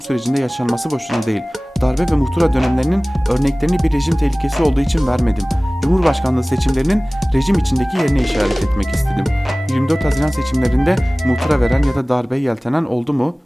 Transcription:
<<
  \new Staff \with { instrumentName = "Flute" } { \time 4/4 \key f \minor \tempo 4 = 140 des''8 f''8 aes''8 g''8 f''8 des''8 f''8 des''8 | f''8 g''8 bes''8 aes''8 g''8 f''8 aes''4 | f''8 g''8 bes''8 aes''8 g''8 e''8 f''8 c''8 | f''8 g''8 bes''8 aes''8 g''8 f''8 aes''4 |
f''8 g''8 bes''8 aes''8 g''8 e''8 f''8 c''8 | c''8 e''8 g''8 f''8 e''8 c''8 e''4 | c''8 e''8 g''8 f''8 e''8 c''8 e''8 c''8 | }
  \new Staff \with { instrumentName = "808-style bass" } { \clef bass \time 4/4 \key f \minor r1 | f,,8. f,8. c,4.~ c,16 f,,8.~ | f,,8. f,,8 f,16 aes,,4~ aes,,16 f,,8 e,,8 f,16 | f,,8. f,8. c,4 f,8. f,,8.~ |
f,,8. f,,8. f,8 aes,,16 r8 f,,4~ f,,16 | c,8. c8. g,4.~ g,16 c,8.~ | c,8. c,8 c16 e,4~ e,16 c,8 bes,,8 c16 | }
  \new DrumStaff \with { instrumentName = "Drums" } \drummode { \time 4/4 hh8 hh16 hh16 r8 <hh ss>8 hh8 hc16 hh16 r8 <hh ss>8 | <hh bd>8 hh16 <hh bd>16 r8 <hh bd ss>8 hc8 hh8 hh16 bd16 <hh ss>32 hh32 hh32 hh32 | hh8 hh16 <hh bd>16 r8 <hh bd ss>8 hh8 hc16 <hh bd>16 r16 bd16 <hho ss>8 | <hh bd>8 hh16 <hh bd>16 r8 <hh bd ss>8 hc8 hh8 hh16 bd16 <hh ss>32 hh32 hh32 hh32 |
hh8 hh16 <hh bd>16 r8 <hh bd ss>8 hh8 hc16 <hh bd>16 sn32 sn32 sn32 sn32 <hh sn>32 sn32 sn32 sn32 | <hh bd>8 hh16 <hh bd>16 r8 <hh bd ss>8 hc8 hh8 hh16 bd16 <hh ss>32 hh32 hh32 hh32 | hh8 hh16 <hh bd>16 r8 <hh bd ss>8 hh8 hc16 <hh bd>16 r16 bd16 <hho ss>8 | }
>>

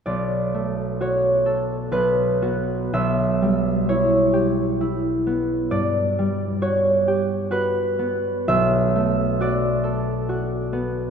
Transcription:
<<
  \new Staff \with { instrumentName = "Harp" } { \time 3/4 \key b \minor \tempo 4 = 65 d''4 cis''4 b'4 | e''4 cis''2 | d''4 cis''4 b'4 | e''4 d''2 | }
  \new Staff \with { instrumentName = "Harp" } { \time 3/4 \key b \minor b,,8 a8 fis'8 a'8 b,,8 <b fis'>8 | b,,8 g8 e'8 g'8 e'8 b8 | g,8 g8 fis'8 g'8 fis'8 b8 | b,,8 a8 fis'8 a'8 fis'8 b8 | }
>>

